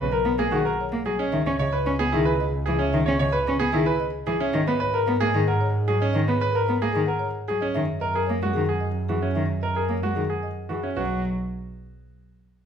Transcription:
0.00 1.18 B1 medium
0.00 0.16 B4 medium
0.00 0.16 C#5 medium
0.12 0.29 A#4 medium
0.25 0.35 B3 medium
0.38 0.48 A#3 medium
0.38 0.56 G#4 medium
0.51 0.62 D#3 medium
0.51 0.69 F#4 medium
0.51 0.70 G#4 medium
0.65 0.83 A#4 medium
0.65 0.83 F#5 medium
0.80 0.97 C#5 medium
0.92 1.02 A#3 medium
1.06 1.16 F#3 medium
1.06 1.23 G#4 medium
1.19 1.36 C#4 medium
1.19 1.37 D#5 medium
1.32 4.39 C#2 medium
1.32 1.43 D#3 medium
1.32 1.50 E5 medium
1.46 1.56 C#4 medium
1.46 1.58 C#5 medium
1.59 1.69 C#3 medium
1.59 1.77 C#5 medium
1.59 1.77 D#5 medium
1.73 1.90 B4 medium
1.86 1.96 C#4 medium
1.86 2.03 C#5 medium
1.99 2.10 B3 medium
1.99 2.17 G#4 medium
2.12 2.23 D#3 medium
2.12 2.30 E4 medium
2.12 2.30 G#4 medium
2.25 2.43 B4 medium
2.25 2.44 G#5 medium
2.40 2.57 D#5 medium
2.66 2.77 E3 medium
2.66 2.83 G#4 medium
2.66 2.84 G#4 medium
2.79 2.97 C#4 medium
2.79 2.92 E5 medium
2.93 3.04 D#3 medium
2.93 3.10 E5 medium
3.06 3.17 C#4 medium
3.06 3.18 C#5 medium
3.19 3.30 C#3 medium
3.19 3.37 C#5 medium
3.19 3.37 D#5 medium
3.32 3.50 B4 medium
3.46 3.57 C#4 medium
3.46 3.64 C#5 medium
3.59 3.70 B3 medium
3.59 3.77 G#4 medium
3.72 3.83 D#3 medium
3.72 3.91 E4 medium
3.72 3.90 G#4 medium
3.86 4.04 B4 medium
3.86 4.04 G#5 medium
4.00 4.17 D#5 medium
4.27 4.37 E3 medium
4.27 4.44 G#4 medium
4.40 4.58 C#4 medium
4.40 4.58 E5 medium
4.53 7.61 G#2 medium
4.53 4.63 D#3 medium
4.53 4.71 D#5 medium
4.67 4.77 B3 medium
4.67 4.79 B4 medium
4.80 4.98 B4 medium
4.80 4.98 C#5 medium
4.93 5.11 A#4 medium
5.07 5.17 B3 medium
5.21 5.31 A#3 medium
5.21 5.38 G#4 medium
5.34 5.44 D#3 medium
5.34 5.51 G#4 medium
5.47 5.65 A#4 medium
5.47 5.65 F#5 medium
5.61 5.78 C#5 medium
5.88 5.98 F#3 medium
5.88 6.05 G#4 medium
6.00 6.19 C#4 medium
6.00 6.12 D#5 medium
6.13 6.25 D#3 medium
6.13 6.31 D#5 medium
6.28 6.38 B3 medium
6.28 6.40 B4 medium
6.41 6.59 B4 medium
6.41 6.58 C#5 medium
6.53 6.71 A#4 medium
6.53 6.72 A#4 medium
6.66 6.78 B3 medium
6.66 6.85 B4 medium
6.82 6.92 A#3 medium
6.82 6.99 G#4 medium
6.93 7.05 D#3 medium
6.93 7.11 G#4 medium
7.06 7.25 A#4 medium
7.06 7.25 F#5 medium
7.19 7.38 C#5 medium
7.48 7.59 F#3 medium
7.48 7.66 G#4 medium
7.61 7.79 C#4 medium
7.61 7.79 D#5 medium
7.74 10.82 F#2 medium
7.74 7.85 D#3 medium
7.74 7.92 E5 medium
8.00 8.19 A#4 medium
8.00 8.19 D#5 medium
8.14 8.33 G#4 medium
8.14 8.32 A#4 medium
8.27 8.39 A#3 medium
8.27 8.45 C#5 medium
8.42 8.52 G#3 medium
8.42 8.60 F#4 medium
8.53 8.66 D#3 medium
8.53 8.72 G#4 medium
8.66 8.86 G#4 medium
8.66 8.85 F#5 medium
8.80 8.99 D#5 medium
9.08 9.19 E3 medium
9.08 9.26 F#4 medium
9.08 9.26 G#4 medium
9.21 9.40 C#4 medium
9.21 9.34 E5 medium
9.35 9.46 D#3 medium
9.35 9.53 E5 medium
9.61 9.80 A#4 medium
9.61 9.80 D#5 medium
9.75 9.94 G#4 medium
9.75 9.93 A#4 medium
9.89 9.99 A#3 medium
9.89 10.07 C#5 medium
10.03 10.13 G#3 medium
10.03 10.20 F#4 medium
10.15 10.26 D#3 medium
10.15 10.33 G#4 medium
10.29 10.47 G#4 medium
10.29 10.47 F#5 soft
10.43 10.60 D#5 medium
10.69 10.80 E3 soft
10.69 10.87 F#4 soft
10.69 10.87 G#4 soft
10.83 11.01 C#4 medium
10.83 11.00 E5 medium
10.96 11.21 B1 medium
10.96 11.22 F#3 medium
10.96 11.21 F#4 medium
10.96 11.21 B4 medium

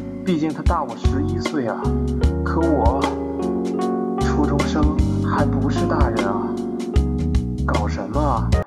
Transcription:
0.00 0.46 G#1 medium
0.00 2.22 F#3 soft
0.00 1.07 A#3 soft
0.00 1.85 B3 soft
0.00 2.23 C#4 medium
0.00 0.63 F#4 medium
0.00 0.61 C#5 medium
0.27 closed hi-hat medium
0.50 closed hi-hat medium
0.66 kick medium
0.66 closed hi-hat medium
0.89 cross-stick soft
0.89 closed hi-hat soft
1.04 1.38 F#1 medium
1.04 1.81 A#3 medium
1.04 1.86 F#4 medium
1.04 kick medium
1.04 closed hi-hat medium
1.29 closed hi-hat soft
1.45 cross-stick medium
1.45 closed hi-hat medium
1.68 closed hi-hat soft
1.82 2.17 C#2 medium
1.82 2.21 B3 medium
1.82 2.24 G#4 medium
1.82 closed hi-hat medium
2.07 closed hi-hat soft
2.21 3.60 D#2 medium
2.21 2.78 F#3 soft
2.21 2.60 C#4 medium
2.21 2.78 F4 soft
2.21 2.59 A#4 medium
2.21 kick loud
2.21 closed hi-hat medium
2.47 closed hi-hat soft
2.61 2.94 C#4 medium
2.61 2.96 A#4 loud
2.61 closed hi-hat medium
2.85 kick medium
2.85 closed hi-hat soft
2.95 3.02 G4 medium
3.00 3.39 C#4 medium
3.00 3.41 G#4 medium
3.00 closed hi-hat medium
3.04 cross-stick loud
3.39 3.77 F#3 soft
3.39 3.73 A#3 medium
3.39 3.77 C#4 soft
3.39 3.77 F4 soft
3.39 3.75 F#4 medium
3.39 closed hi-hat medium
3.65 cross-stick soft
3.65 closed hi-hat soft
3.74 3.80 G#4 medium
3.79 4.18 A#3 medium
3.79 4.20 F#4 medium
3.79 closed hi-hat medium
4.18 4.60 C#2 medium
4.18 4.95 A#3 medium
4.18 5.00 G4 medium
4.18 closed hi-hat medium
4.44 closed hi-hat soft
4.59 4.92 D#2 medium
4.59 4.99 G3 soft
4.59 5.34 B3 soft
4.59 5.35 C#4 medium
4.59 cross-stick medium
4.59 closed hi-hat medium
4.83 kick medium
4.83 closed hi-hat soft
4.97 5.32 G1 medium
4.97 5.36 G3 medium
4.97 5.38 D#4 medium
4.97 kick medium
4.97 open hi-hat medium
5.22 closed hi-hat soft
5.36 6.75 G#1 loud
5.36 5.93 F#3 soft
5.36 5.93 A#3 soft
5.36 5.76 B3 medium
5.36 5.94 C#4 medium
5.36 5.78 G#4 medium
5.36 closed hi-hat medium
5.62 closed hi-hat soft
5.76 6.15 G#3 medium
5.76 6.17 F4 medium
5.76 closed hi-hat medium
6.00 kick medium
6.00 closed hi-hat soft
6.16 6.92 A#3 medium
6.16 6.97 F#4 medium
6.16 cross-stick loud
6.16 closed hi-hat medium
6.57 closed hi-hat medium
6.80 cross-stick soft
6.80 closed hi-hat medium
6.94 7.15 C#2 medium
6.94 8.09 F#3 medium
6.94 8.10 B3 medium
6.94 8.10 D#4 soft
6.94 8.09 G#4 medium
6.94 kick medium
6.94 closed hi-hat medium
7.18 7.32 D#2 medium
7.18 cross-stick soft
7.18 closed hi-hat soft
7.35 7.54 B1 medium
7.35 kick medium
7.35 closed hi-hat medium
7.58 7.72 C#2 medium
7.58 closed hi-hat soft
7.74 7.93 D#2 medium
7.74 cross-stick medium
7.74 closed hi-hat medium
8.14 8.33 B1 medium
8.14 open hi-hat medium
8.37 8.50 A#1 medium
8.37 closed hi-hat soft
8.52 8.62 F#1 loud
8.52 8.62 F#3 loud
8.52 8.62 F#4 medium
8.52 8.62 G#4 medium
8.52 8.62 A#4 medium
8.52 8.62 D#5 loud
8.52 kick medium
8.52 closed hi-hat medium

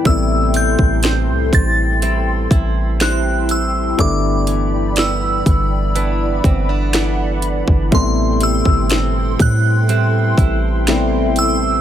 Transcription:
0.00 0.54 E3 medium
0.00 0.15 B3 medium
0.00 0.16 D4 medium
0.00 7.88 E4 medium
0.00 5.92 G5 medium
0.04 0.76 A1 loud
0.04 3.98 A2 medium
0.04 3.94 C3 medium
0.04 3.95 G3 medium
0.04 3.95 A3 medium
0.04 3.96 B3 medium
0.04 3.95 A4 medium
0.04 3.95 C6 medium
0.04 0.57 E6 loud
0.04 kick loud
0.04 closed hi-hat medium
0.09 3.96 E4 medium
0.54 2.01 G3 medium
0.54 1.57 G6 loud
0.54 closed hi-hat medium
0.79 1.30 A1 loud
0.79 kick medium
1.03 2.01 C4 medium
1.03 snare loud
1.03 closed hi-hat medium
1.29 1.52 C2 loud
1.53 2.47 A1 loud
1.53 2.97 A6 loud
1.53 kick medium
1.53 closed hi-hat medium
2.02 3.00 G3 medium
2.02 3.00 C4 medium
2.02 2.51 E4 medium
2.02 closed hi-hat medium
2.51 3.95 A1 loud
2.51 3.01 E4 medium
2.51 kick medium
2.51 closed hi-hat medium
3.00 4.48 G3 medium
3.00 4.09 C4 medium
3.00 5.96 E4 medium
3.00 3.52 F#6 loud
3.00 snare loud
3.00 closed hi-hat medium
3.49 4.01 E6 medium
3.49 closed hi-hat medium
3.97 5.42 G1 loud
3.97 7.92 G2 medium
3.97 7.88 D3 medium
3.97 7.88 G3 medium
3.97 7.89 A3 medium
3.97 7.89 B3 medium
3.97 7.88 D5 medium
3.97 7.88 B5 medium
3.97 4.94 D6 loud
3.97 kick loud
3.97 closed hi-hat medium
4.02 7.90 E4 medium
4.47 5.95 E3 medium
4.47 closed hi-hat medium
4.96 5.95 B3 medium
4.96 7.40 E6 medium
4.96 snare loud
4.96 closed hi-hat medium
5.46 6.41 G1 loud
5.46 kick loud
5.46 closed hi-hat medium
5.95 6.93 E3 medium
5.95 6.93 B3 medium
5.95 6.44 D4 medium
5.95 7.90 F#5 medium
5.95 closed hi-hat medium
6.44 7.63 G1 loud
6.44 6.69 C4 medium
6.44 kick medium
6.44 closed hi-hat medium
6.69 6.93 D4 medium
6.93 8.41 E3 medium
6.93 8.02 B3 medium
6.93 8.02 D4 medium
6.93 snare loud
6.93 closed hi-hat medium
7.42 closed hi-hat medium
7.68 7.91 G1 loud
7.68 kick loud
7.91 8.63 A1 loud
7.91 11.81 A2 medium
7.91 10.83 C3 medium
7.91 10.83 G3 medium
7.91 10.84 A3 medium
7.91 10.84 B3 medium
7.91 11.81 E4 medium
7.91 11.81 A4 medium
7.91 11.81 G5 medium
7.91 11.81 C6 medium
7.91 8.44 C6 loud
7.91 kick loud
7.91 closed hi-hat medium
7.95 8.00 D4 medium
8.02 10.88 E4 medium
8.41 9.88 G3 medium
8.41 9.37 E6 loud
8.41 closed hi-hat medium
8.65 9.37 G1 loud
8.65 kick medium
8.90 9.88 C4 medium
8.90 snare loud
8.90 closed hi-hat medium
9.39 10.34 A2 loud
9.39 11.43 F#6 loud
9.39 kick medium
9.39 closed hi-hat medium
9.89 10.87 G3 medium
9.89 10.86 C4 medium
9.89 10.38 E4 medium
9.89 closed hi-hat medium
10.38 11.81 A1 loud
10.38 10.88 E4 medium
10.38 kick loud
10.38 closed hi-hat medium
10.87 11.81 C3 medium
10.87 11.81 G3 medium
10.87 11.81 A3 medium
10.87 11.81 B3 medium
10.87 11.81 C4 medium
10.87 11.81 E4 medium
10.87 snare loud
10.87 closed hi-hat medium
11.36 11.81 E6 loud
11.36 closed hi-hat medium

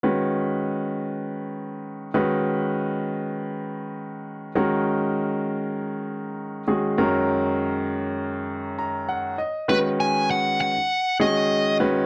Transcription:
0.03 2.11 D#3 medium
0.03 2.10 G#3 soft
0.03 2.10 C#4 soft
0.03 2.10 F#4 soft
0.03 2.11 B4 medium
2.14 4.52 D#3 medium
2.14 4.52 G#3 medium
2.14 4.52 C#4 medium
2.14 4.52 F#4 medium
2.14 4.52 B4 medium
4.55 6.63 D#3 medium
4.55 6.63 G#3 medium
4.55 6.63 C#4 medium
4.55 6.63 F#4 medium
4.55 6.63 A#4 medium
6.67 6.97 D#3 soft
6.67 6.97 G#3 soft
6.67 6.96 C#4 soft
6.67 6.97 F#4 soft
6.67 6.98 G#4 soft
6.98 9.35 F#2 medium
6.98 9.35 D#3 medium
6.98 9.35 G#3 medium
6.98 9.35 C#4 medium
6.98 9.35 F#4 medium
6.98 9.35 A#4 medium
8.79 9.06 A#5 medium
9.09 9.37 F#5 medium
9.38 9.66 D#5 medium
9.68 10.73 D#3 medium
9.68 10.73 G#3 soft
9.68 10.73 C#4 medium
9.68 10.73 F#4 medium
9.68 10.73 B4 medium
9.68 9.77 B4 medium
10.00 10.30 G#5 medium
10.30 10.59 F#5 medium
10.61 11.16 F#5 medium
11.20 11.78 D#3 medium
11.20 11.78 G#3 medium
11.20 11.79 C#4 medium
11.20 11.78 F#4 medium
11.20 11.80 G#4 medium
11.20 11.77 D#5 medium
11.80 12.05 D#3 medium
11.80 12.05 G#3 medium
11.80 12.05 C#4 medium
11.80 12.05 F#4 medium
11.80 12.05 B4 medium

